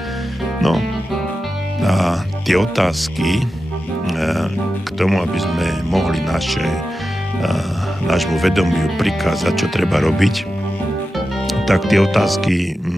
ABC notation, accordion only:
X:1
M:4/4
L:1/8
Q:1/4=173
K:Cdor
V:1 name="Accordion"
z2 [CEG] z2 [CEG] [CEG] z | z2 [B,DG] z2 [B,DG] [B,DB] z | z2 [B,EG] z2 [B,EG] [B,EG] z | z2 [B,DG] z2 [B,DG] [B,DG] z |
z2 [CEG] z2 [CEG] [CEG] z | z2 [B,DG] z2 [B,DG] [B,DG] z | z2 [B,EG] z2 [B,EG] [B,EG] z | z2 [B,DG] z2 [B,DG] [B,DG] z |
z2 [CEG] [CEG] z2 [CEG] z |]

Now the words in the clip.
No a tie otázky e, k tomu, aby sme mohli naše, e, nášmu vedomiu prikázať, čo treba robiť, tak tie otázky